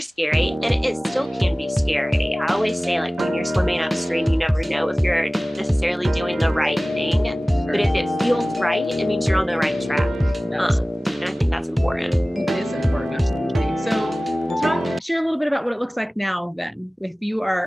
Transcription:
0.32 tuba D#2, upright piano G3 C4 F4 A#4, vibraphone G5, kick, closed hi-hat
0.69 kick, closed hi-hat
1.05 tuba C2, vibraphone F5, snare, closed hi-hat
1.40 vibraphone D5, kick, closed hi-hat
1.76 tuba D2, kick, closed hi-hat
2.12 vibraphone D#5, kick, closed hi-hat
2.48 tuba F2, snare, closed hi-hat
2.69 closed hi-hat
2.83 vibraphone F5, closed hi-hat
3.18 tuba D#2, upright piano G3 C4 F4 A#4, vibraphone D#5, closed hi-hat
3.54 kick, closed hi-hat
3.91 tuba F2, snare, closed hi-hat
4.26 kick, closed hi-hat
4.49 kick
4.62 tuba D2, vibraphone D5, closed hi-hat
4.98 kick, closed hi-hat
5.34 tuba D2, snare, closed hi-hat
5.55 closed hi-hat
5.69 kick, closed hi-hat
6.05 tuba D#2, trombone A#2, upright piano G3 C4 F4 A#4, vibraphone D#5, kick, closed hi-hat
6.27 trombone G#2, vibraphone C5
6.40 kick, closed hi-hat
6.64 trombone A#2, vibraphone D5
6.77 tuba D2, trombone A#2, vibraphone D#5, snare, closed hi-hat
7.11 kick, closed hi-hat
7.48 tuba F2, trombone D3, vibraphone F5, kick, closed hi-hat
7.84 trombone D#3, vibraphone G5, kick, closed hi-hat
8.19 tuba A#1, snare, closed hi-hat
8.40 closed hi-hat
8.55 trombone A#2, vibraphone D#5, closed hi-hat
8.91 tuba D#2, closed hi-hat
9.26 trombone G#2, vibraphone C5, kick, closed hi-hat
9.49 trombone A#2, vibraphone D5
9.62 tuba C2, snare, closed hi-hat
9.97 upright piano G3 C4 F4 A#4, kick, closed hi-hat
10.20 kick
10.34 tuba A#1, closed hi-hat
10.70 kick, closed hi-hat
11.05 tuba D2, snare, closed hi-hat
11.26 closed hi-hat
11.40 tuba E2, kick, closed hi-hat
11.76 tuba F2, trombone C3, vibraphone E5, kick, closed hi-hat
11.98 trombone A2, vibraphone C5
12.12 kick, closed hi-hat
12.33 trombone B2, vibraphone D5
12.47 tuba E2, trombone C3, upright piano E3 A3 D4 G4, vibraphone E5, snare, closed hi-hat
12.82 kick, closed hi-hat
13.18 tuba C2, trombone C3, vibraphone F5, kick, closed hi-hat
13.54 trombone E3, upright piano E3 A3 D4 A4, vibraphone G5, kick, closed hi-hat
13.91 tuba D2, snare, closed hi-hat
14.12 closed hi-hat
14.26 tuba E2, closed hi-hat
14.49 trombone F3, vibraphone A5
14.62 tuba F2, trombone C3, upright piano E3 A3 D4 G4, vibraphone E5, closed hi-hat
14.85 snare

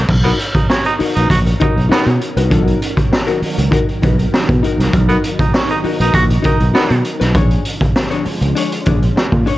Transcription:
0.08 fingered electric bass B1, string machine D#3 F#3 C#4 A#4, muted hollow-body jazz guitar stroke, kick, crash
0.24 baritone saxophone B3, hollow-body jazz guitar D#4 F#4 A#4, closed hi-hat
0.39 muted hollow-body jazz guitar stroke, closed hi-hat
0.55 baritone saxophone D#4, muted fingered electric bass stroke, muted hollow-body jazz guitar stroke, kick, closed hi-hat
0.69 baritone saxophone C#4, muted hollow-body jazz guitar stroke, snare
0.85 baritone saxophone D#4, muted hollow-body jazz guitar stroke, closed hi-hat
0.99 hollow-body jazz guitar D#4 F#4 A#4, muted fingered electric bass stroke, open hi-hat
1.15 fingered electric bass A#1, baritone saxophone D#4, hollow-body jazz guitar D#4 F#4 B4, closed hi-hat
1.30 fingered electric bass A#1, baritone saxophone F#4, kick, closed hi-hat
1.46 muted hollow-body jazz guitar stroke, closed hi-hat
1.60 hollow-body jazz guitar D#4 F#4 A#4, baritone saxophone D#4, kick, closed hi-hat
1.76 fingered electric bass B1, muted hollow-body jazz guitar stroke, closed hi-hat
1.89 baritone saxophone B3, hollow-body jazz guitar D#4 F#4 A#4, snare
2.06 fingered electric bass B2, closed hi-hat
2.21 muted hollow-body jazz guitar stroke, closed hi-hat
2.37 fingered electric bass C2, hollow-body jazz guitar D#4 F#4 B4, closed hi-hat
2.50 fingered electric bass B1, hollow-body jazz guitar D4 F4 A4, kick, closed hi-hat
2.62 hollow-body jazz guitar D#4 F#4 A#4
2.68 closed hi-hat
2.82 closed hi-hat
2.97 muted hollow-body jazz guitar stroke, muted fingered electric bass stroke, kick, closed hi-hat
3.12 muted hollow-body jazz guitar stroke, snare
3.27 hollow-body jazz guitar D#4 F#4 A#4, closed hi-hat
3.42 muted hollow-body jazz guitar stroke, muted fingered electric bass stroke, open hi-hat
3.57 fingered electric bass C#2, muted hollow-body jazz guitar stroke, closed hi-hat
3.71 hollow-body jazz guitar D#4 F#4 A#4, string machine D#4, kick, closed hi-hat
3.88 muted hollow-body jazz guitar stroke, closed hi-hat
4.02 fingered electric bass B1, hollow-body jazz guitar D#4 F#4 B4, kick, closed hi-hat
4.19 muted hollow-body jazz guitar stroke, closed hi-hat
4.33 muted hollow-body jazz guitar stroke, snare
4.49 fingered electric bass B2, muted hollow-body jazz guitar stroke, kick, closed hi-hat
4.63 hollow-body jazz guitar D#4 F#4 A#4, closed hi-hat
4.78 fingered electric bass C2, muted hollow-body jazz guitar stroke, snare, closed hi-hat
4.93 fingered electric bass B1, muted hollow-body jazz guitar stroke, kick, closed hi-hat
5.08 baritone saxophone B3, hollow-body jazz guitar D#4 F#4 A#4, closed hi-hat
5.24 muted hollow-body jazz guitar stroke, closed hi-hat
5.39 baritone saxophone D#4, muted fingered electric bass stroke, muted hollow-body jazz guitar stroke, kick, closed hi-hat
5.54 baritone saxophone C#4, muted hollow-body jazz guitar stroke, snare
5.69 baritone saxophone D#4, muted hollow-body jazz guitar stroke, closed hi-hat
5.84 hollow-body jazz guitar D#4 F#4 A#4, muted fingered electric bass stroke, open hi-hat
6.00 fingered electric bass A#1, baritone saxophone D#4, hollow-body jazz guitar D#4 F#4 B4, closed hi-hat
6.14 fingered electric bass A#1, baritone saxophone F#4, muted hollow-body jazz guitar stroke, kick, closed hi-hat
6.29 muted hollow-body jazz guitar stroke, closed hi-hat
6.42 hollow-body jazz guitar D#4 F#4 A#4, baritone saxophone D#4, kick, closed hi-hat
6.59 fingered electric bass B1, muted hollow-body jazz guitar stroke, closed hi-hat
6.74 baritone saxophone B3, hollow-body jazz guitar D#4 F#4 A#4, snare
6.90 fingered electric bass B2, closed hi-hat
7.04 muted hollow-body jazz guitar stroke, closed hi-hat
7.20 fingered electric bass B1, hollow-body jazz guitar D#4 F#4 B4, snare, closed hi-hat
7.34 fingered electric bass A#1, string machine D3 F3 G#3 C#4, hollow-body jazz guitar D4 G#4 C#5, kick, closed hi-hat
7.51 closed hi-hat
7.65 closed hi-hat
7.81 muted fingered electric bass stroke, muted hollow-body jazz guitar stroke, kick, closed hi-hat
7.96 muted hollow-body jazz guitar stroke, snare
8.11 hollow-body jazz guitar D4 G#4 C#5, closed hi-hat
8.25 muted hollow-body jazz guitar stroke, muted fingered electric bass stroke, open hi-hat
8.41 fingered electric bass C#2, muted hollow-body jazz guitar stroke, closed hi-hat
8.55 hollow-body jazz guitar D4 G#4 C#5, closed hi-hat
8.72 muted hollow-body jazz guitar stroke, closed hi-hat
8.85 fingered electric bass A#1, hollow-body jazz guitar D4 G#4 D5, kick, closed hi-hat
9.02 muted hollow-body jazz guitar stroke, closed hi-hat
9.16 muted hollow-body jazz guitar stroke, snare
9.32 fingered electric bass A#2, muted hollow-body jazz guitar stroke, kick, closed hi-hat
9.46 hollow-body jazz guitar D4 G#4 C#5, closed hi-hat

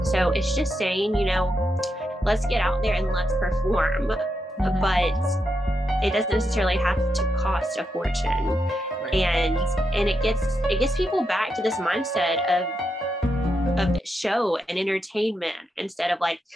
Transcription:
Already playing: harp C4
0.06 808-style bass A#1, grand piano C5
0.28 grand piano C#5
0.70 grand piano D#5
1.14 808-style bass F1, grand piano F5
1.35 grand piano A5
1.57 808-style bass F2, grand piano C5
1.79 grand piano C5
2.00 grand piano D#5
2.22 808-style bass F1
2.44 grand piano F5
2.65 grand piano C5
2.87 808-style bass D#1, grand piano D#5
3.08 grand piano C#5
3.30 grand piano C5
3.51 808-style bass D#1, grand piano C5
3.73 grand piano C#5
4.16 grand piano D#5
4.59 808-style bass F#1, grand piano F#5
4.81 grand piano A5
5.02 grand piano C#5
5.13 808-style bass F#2
5.24 grand piano C#5
5.40 808-style bass F#1
5.46 grand piano F5
5.67 808-style bass F#1
5.89 grand piano F#5
6.00 808-style bass C#2
6.11 grand piano C#5
6.32 808-style bass A#1, grand piano A#4
6.54 grand piano C#5
6.75 grand piano C5
6.97 808-style bass A#1, grand piano C5
7.18 grand piano C#5
7.61 grand piano D#5
8.04 808-style bass F1, grand piano F5
8.26 grand piano A5
8.48 808-style bass F2, grand piano C5
8.69 grand piano C5
8.91 grand piano D#5
9.13 808-style bass F1
9.34 grand piano F5
9.55 grand piano C5
9.77 808-style bass D#1, grand piano D#5
9.99 grand piano C#5
10.21 grand piano C5
10.42 808-style bass D#1, grand piano C5
10.64 grand piano C#5
11.06 grand piano D#5
11.50 grand piano F#5
11.72 grand piano A5
11.93 grand piano C#5
12.15 grand piano C#5
12.36 grand piano F5
12.79 grand piano F#5
13.01 grand piano C#5
13.22 808-style bass A#1, harp C#3, grand piano A#3
13.44 harp F3, grand piano C#4
13.66 grand piano C4
13.87 808-style bass A#1, harp F3, grand piano C4

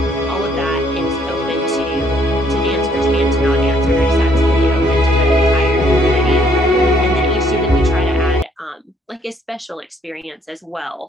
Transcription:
Already playing: music box C#4 C#6, violin section C#6 D6 G#6
0.06 double bass section C#2, cello section C#3 C#4, ambient pad E4 B4 G#5, viola section G#4, violin section B4 E5
0.53 cello section C#4, viola section G#4, violin section B4 E5
1.01 double bass section C#2, cello section C#3, viola section G#4, violin section B4 E5
1.49 cello section C#4, viola section G#4, violin section B4 E5
1.96 double bass section C#2, cello section C#3 G#3, viola section G#4, violin section B4 E5
2.44 cello section C#4, viola section G#4, violin section B4 E5
2.91 double bass section C#2, cello section C#4, viola section G#4, violin section B4 E5
3.39 cello section C#3, viola section G#4, violin section B4 E5
3.86 double bass section C#2, cello section C#3 E4, ambient pad E4 B4 G#5, viola section G#4, violin section B4 E5, music box B4, taiko
4.33 cello section C#4, viola section G#4, violin section B4 E5
4.82 double bass section C#2, cello section C#3 G#4, viola section G#4, violin section B4 E5
5.30 cello section C#4, viola section G#4, violin section B4 E5, music box E5
5.77 double bass section C#2, cello section C#3 F#4, viola section G#4, violin section B4 E5
6.25 cello section C#4, viola section G#4, violin section B4 E5
6.73 double bass section C#2, cello section C#4, viola section G#4, violin section B4 E5
7.21 cello section C#3, viola section G#4, violin section B4 E5
7.68 double bass section C#2, cello section C#3 F#4, ambient pad E4 B4 G#5, viola section G#4, violin section B4 E5, taiko, reverse cymbal
8.15 cello section C#4, viola section G#4, violin section B4 E5

